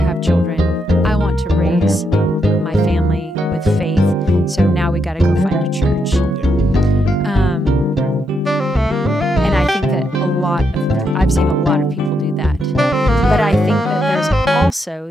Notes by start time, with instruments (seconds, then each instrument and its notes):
Already playing: tine electric piano D#3 G#3 C#4 F#4 A#4 E5
0.11 muted fretless electric bass stroke
0.26 fretless electric bass F2, tine electric piano F3 A#3 D#4 G#4 C5
0.58 fretless electric bass D#2, tine electric piano F3 A#3 D#4 G#4 C5 D#5
0.88 fretless electric bass F2, tine electric piano F3 A#3 D#4 G#4 A#4
1.04 fretless electric bass C2
1.21 tine electric piano A#4
1.49 fretless electric bass D#2, tine electric piano F3 A#3 D#4 G#4 D5
1.65 fretless electric bass F3
1.80 fretless electric bass G2, tine electric piano F3 A#3 D#4 G#4 D5
2.12 fretless electric bass G#2, tine electric piano D#3 G#3 C#4 F#4 A#4
2.28 muted fretless electric bass stroke
2.43 fretless electric bass G#2, tine electric piano D#3 G#3 C#4 D#4 F#4 G#4 A#4 B4 D#5
2.74 fretless electric bass G#2, tine electric piano D#3 F#3 G#3 C#4 A#4
2.78 tine electric piano F4 F5
2.89 fretless electric bass D#2
3.35 tine electric piano D#3 G#3 C#4 F#4 A#4 C#5 D#5 F#5
3.51 muted fretless electric bass stroke
3.65 fretless electric bass G#2, tine electric piano D#3 G#3 C#4 F#4 B4
3.81 muted fretless electric bass stroke
3.96 fretless electric bass G2, tine electric piano D3 G3 C4 F4 A#4 D5 G5
4.00 tine electric piano G4 C5
4.27 fretless electric bass F2, tine electric piano D3 G3 C4 F4 G4
4.58 fretless electric bass G2, tine electric piano D3 G3 C4 F4 C5
4.74 fretless electric bass D2
5.19 fretless electric bass F2, tine electric piano D3 G3 C4 F4 A#4
5.24 tine electric piano G5
5.36 fretless electric bass G3
5.50 tine electric piano D3 G3 C4 F4 C5, fretless electric bass E3
5.81 fretless electric bass C#2, tine electric piano C#3 F#3 B3 E4 G#4 D#5
5.96 muted fretless electric bass stroke
6.12 fretless electric bass C#2, tine electric piano C#3 F#3 B3 E4 B4 C#5
6.43 fretless electric bass C#2, tine electric piano C#3 F#3 B3 E4 A#4
6.59 fretless electric bass G#1
6.74 fretless electric bass G1, tine electric piano D3 G3 A3 B3 F4 D#5
7.05 tine electric piano D3 G3 A3 B3 F4 F5
7.20 muted fretless electric bass stroke
7.35 fretless electric bass G1, tine electric piano D3 G3 A3 B3 G4
7.51 muted fretless electric bass stroke
7.65 fretless electric bass C2, tine electric piano D3 G3 C4 F4 A#4
7.97 fretless electric bass C3, tine electric piano D3 G3 C4 F4 A#4
8.28 tine electric piano D3 G3 C4 F4 G4
8.46 tenor saxophone D4
8.60 tenor saxophone C4
8.75 fretless electric bass C2, tenor saxophone A3
8.89 tine electric piano D3 G3 C4 F4 G4, tenor saxophone A#3
9.05 fretless electric bass A2, tenor saxophone D4
9.20 tine electric piano D3 G3 C4 F4 A#4, tenor saxophone F4, muted fretless electric bass stroke
9.36 fretless electric bass A#1, tenor saxophone D#4
9.52 fretless electric bass C2, tenor saxophone D4
9.68 tenor saxophone G4
9.82 fretless electric bass C3, tine electric piano D3 G3 C4 F4 G4
10.13 tine electric piano D3 G3 C4 F4 C5
10.59 fretless electric bass C2
10.74 tine electric piano D3 G3 C4 F4 C5, muted fretless electric bass stroke
10.90 fretless electric bass A2
11.05 tine electric piano D3 G3 C4 F4 A4, muted fretless electric bass stroke
11.21 fretless electric bass A#1
11.36 fretless electric bass D2, tine electric piano D3 G3 C4 F4 A4
11.66 fretless electric bass D3, tine electric piano D3 G3 C4 F4 A4
11.98 tine electric piano D3 G3 C4 F4 G4
12.44 fretless electric bass D2
12.59 tine electric piano D3 G3 C4 F4 B4, muted fretless electric bass stroke
12.75 fretless electric bass C3, tenor saxophone D4
12.91 tine electric piano D3 G3 C4 F4 A4, tenor saxophone C4, muted fretless electric bass stroke
13.06 fretless electric bass A1, tenor saxophone A#3
13.22 fretless electric bass G#1, tine electric piano D#3 G#3 C#4 F#4 A#4, tenor saxophone B3
13.38 tenor saxophone D#3
13.52 fretless electric bass G#2, tine electric piano D#3 G#3 C#4 F#4 C#5, tenor saxophone F#3
13.70 tenor saxophone A#3
13.84 tine electric piano D#3 G#3 C#4 F#4 C#5, tenor saxophone B3
14.01 tenor saxophone C#4
14.15 tenor saxophone D#4
14.30 fretless electric bass G#1, tenor saxophone C4
14.45 tine electric piano D#3 G#3 C#4 F#4 C#5, tenor saxophone C#4, muted fretless electric bass stroke
14.61 fretless electric bass F2